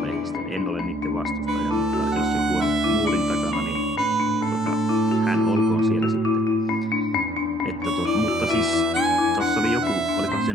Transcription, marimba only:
0.12 0.29 D4 soft
0.35 0.51 C#4 medium
0.57 0.74 D4 medium
0.79 0.96 C#4 medium
1.02 1.19 D4 medium
1.25 1.42 C#4 medium
1.48 1.64 D4 medium
1.71 1.87 E4 medium
1.93 2.10 F#4 medium
2.16 2.33 D4 medium
2.39 2.55 D4 medium
2.62 2.78 D4 medium
2.84 3.00 E4 medium
3.07 3.23 D4 medium
3.30 3.46 D4 medium
3.53 3.69 C#4 medium
3.75 3.92 D4 medium
3.98 4.14 C#4 medium
4.20 4.36 D4 medium
4.43 4.59 C#4 medium
4.66 4.82 D4 medium
4.89 5.05 E4 medium
5.11 5.28 F#4 medium
5.34 5.51 E4 medium
5.56 5.73 E4 medium
5.79 5.96 E4 medium
6.03 6.19 F#4 medium
6.25 6.41 E4 medium
6.47 6.63 E4 medium
6.69 6.86 C#4 medium
6.92 7.08 D4 medium
7.14 7.31 C#4 medium
7.37 7.53 D4 medium
7.60 7.76 C#4 medium
7.82 7.99 D4 medium
8.05 8.22 E4 medium
8.28 8.45 F#4 medium
8.51 8.67 E4 medium
8.73 8.90 E4 medium
8.96 9.13 D4 medium
9.18 9.35 E4 medium
9.41 9.58 D4 medium
9.64 9.81 D4 medium
9.87 10.03 C#4 medium
10.09 10.25 D4 medium
10.32 10.48 C4 medium

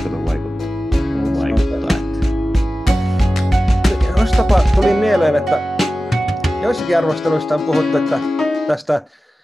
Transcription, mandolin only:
2.87 3.19 F#4 medium
3.20 3.51 G#4 medium
3.52 3.84 F#4 medium
3.85 4.17 G#4 medium
4.17 4.49 F#4 medium
4.49 4.82 G#4 medium
4.82 5.14 F#4 medium
5.14 5.46 G#4 medium
5.47 5.79 F#4 medium
5.79 6.11 G#4 medium
6.12 6.44 F#4 medium
6.44 6.76 G#4 medium

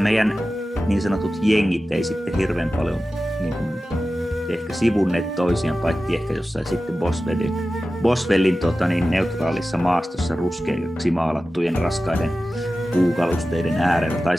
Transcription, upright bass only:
0.00 0.46 A1 medium
0.77 1.09 E2 medium
1.16 2.11 E2 medium
2.33 3.60 A1 medium
3.90 4.23 E2 medium
4.31 5.26 E2 medium
5.49 6.75 A1 loud
7.06 7.37 E2 medium
7.44 8.39 E2 medium
8.63 9.89 A1 loud
10.19 10.51 E2 medium
10.58 11.53 E2 medium
11.75 12.07 A1 medium
12.15 13.09 A1 medium
13.32 14.28 E2 medium

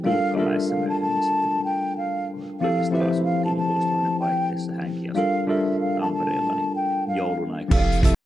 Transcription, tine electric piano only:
0.04 0.29 G3 medium
0.04 0.30 D4 medium
0.04 0.30 F4 medium
0.04 0.31 A4 medium
0.04 0.31 A#4 medium
0.36 1.28 G3 medium
0.36 1.28 D4 medium
0.36 1.29 F4 medium
0.36 1.29 A4 medium
0.36 1.30 A#4 medium
2.60 2.85 F3 medium
2.60 2.86 C4 medium
2.60 2.86 E4 medium
2.60 2.87 G4 medium
2.60 2.87 A4 medium
2.91 3.83 F3 medium
2.91 3.84 C4 medium
2.91 3.84 E4 medium
2.91 3.85 G4 medium
2.91 3.02 B4 medium
3.01 3.88 C5 medium
5.15 5.40 G3 medium
5.15 5.41 D4 medium
5.15 5.41 F4 medium
5.15 5.42 A4 medium
5.15 5.42 A#4 medium
5.47 6.39 G3 medium
5.47 6.39 D4 medium
5.47 6.40 F4 medium
5.47 6.40 A4 medium
5.47 6.41 A#4 medium
7.68 7.95 F3 medium
7.68 7.95 C4 medium
7.68 7.96 E4 medium
7.68 7.96 G4 medium
7.68 7.97 A4 medium
8.02 8.15 F3 medium
8.02 8.15 C4 medium
8.02 8.15 E4 medium
8.02 8.15 G4 medium
8.02 8.15 A4 medium

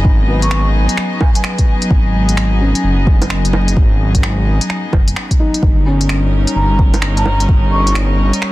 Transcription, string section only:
0.00 5.63 F#3 medium
0.00 5.63 B3 medium
0.00 5.63 D#4 medium
0.00 5.63 G#4 medium
0.00 5.63 D#5 medium
5.62 8.52 G3 medium
5.71 8.52 C#4 medium
5.71 8.52 D#4 medium
5.96 8.52 A#4 medium
6.65 8.52 D#5 medium

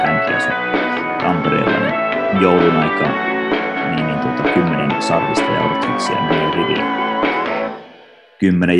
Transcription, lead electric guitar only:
0.05 0.28 E5 medium
0.28 0.50 C#5 loud
0.51 0.96 B4 loud
1.45 1.67 A4 medium
1.67 1.90 C5 medium
1.90 2.35 E5 medium
2.36 2.57 A4 medium
2.58 2.81 A4 medium
2.82 3.05 G4 medium
3.05 3.50 F#4 loud
4.90 5.13 A5 loud
5.14 5.36 A5 medium
5.37 5.82 B5 medium
5.83 6.06 C#6 loud
6.07 7.42 B5 loud

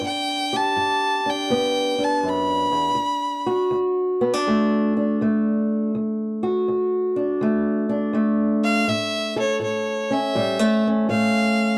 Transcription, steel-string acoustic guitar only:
0.00 0.71 G2 medium
0.00 1.26 D4 medium
0.53 2.96 G4 medium
0.77 1.45 G2 medium
1.26 1.98 D4 medium
1.50 2.19 G2 medium
1.50 2.95 B3 medium
1.98 4.21 D4 medium
2.23 2.71 F#2 medium
2.71 2.94 E2 medium
2.95 3.65 D2 medium
3.46 5.89 F#4 medium
3.71 4.40 D2 medium
4.21 4.34 B3 medium
4.34 4.94 D4 medium
4.47 5.15 D2 medium
4.47 5.22 A3 medium
4.97 5.91 D4 medium
5.21 5.89 D2 medium
5.21 7.42 A3 medium
5.95 6.62 D2 medium
6.43 8.85 F#4 medium
6.68 7.36 D2 medium
7.16 7.88 D4 medium
7.41 8.09 D2 medium
7.41 8.14 A3 medium
7.89 8.84 D4 medium
8.13 8.82 D2 medium
8.13 10.35 A3 medium
8.88 9.56 A2 medium
9.36 11.77 A4 medium
9.60 10.29 A2 medium
10.11 10.83 C#4 medium
10.35 11.03 A2 medium
10.35 10.59 G3 medium
10.59 11.08 A3 soft
10.87 11.77 C#4 medium
11.09 11.77 A2 medium
11.09 11.77 A3 medium

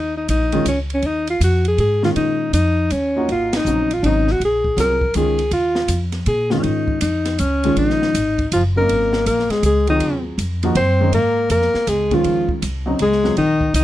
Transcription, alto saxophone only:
0.00 0.17 D#4 medium
0.17 0.29 D#4 medium
0.30 0.64 D#4 medium
0.68 0.79 C#4 medium
0.94 1.08 C#4 medium
1.06 1.29 D#4 medium
1.30 1.42 F4 medium
1.44 1.65 F#4 medium
1.68 1.79 G#4 medium
1.80 2.02 G#4 medium
2.05 2.10 F4 medium
2.16 2.51 D#4 medium
2.54 2.94 D#4 medium
2.93 3.29 C#4 medium
3.32 3.58 F4 medium
3.56 3.95 D#4 medium
3.93 4.01 F4 medium
4.03 4.07 D4 medium
4.03 4.33 D#4 medium
4.31 4.43 F#4 medium
4.45 4.78 G#4 medium
4.80 5.14 A#4 medium
5.17 5.51 G#4 medium
5.53 6.00 F4 medium
6.28 6.53 G#4 medium
6.51 6.59 F4 medium
6.59 6.65 C#4 medium
6.64 7.01 D#4 medium
7.01 7.41 D#4 medium
7.40 7.77 C#4 medium
7.78 8.48 D#4 medium
8.53 8.64 F4 medium
8.77 9.24 A#4 medium
9.27 9.53 A#4 medium
9.51 9.64 G#4 medium
9.66 9.87 G#4 medium
9.90 10.24 D#4 medium
10.77 11.11 C5 loud
11.14 11.49 A#4 loud
11.51 11.90 A#4 loud
11.89 12.16 G#4 medium
12.14 12.51 F4 medium
13.02 13.36 G#4 medium
13.38 13.72 D#4 medium
13.75 13.84 D#4 medium

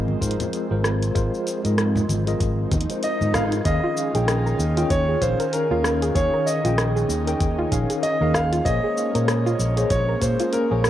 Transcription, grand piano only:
3.04 3.35 D#5 loud
3.34 3.41 F5 loud
3.65 4.94 D#5 loud
4.90 5.23 C#5 loud
5.22 5.51 C5 medium
5.53 6.11 A#4 medium
6.15 6.47 C#5 loud
6.46 7.67 D#5 medium
8.03 8.32 D#5 loud
8.34 8.66 F5 loud
8.65 9.94 D#5 loud
9.90 10.23 C#5 loud
10.22 10.54 C5 medium
10.53 10.90 A#4 medium

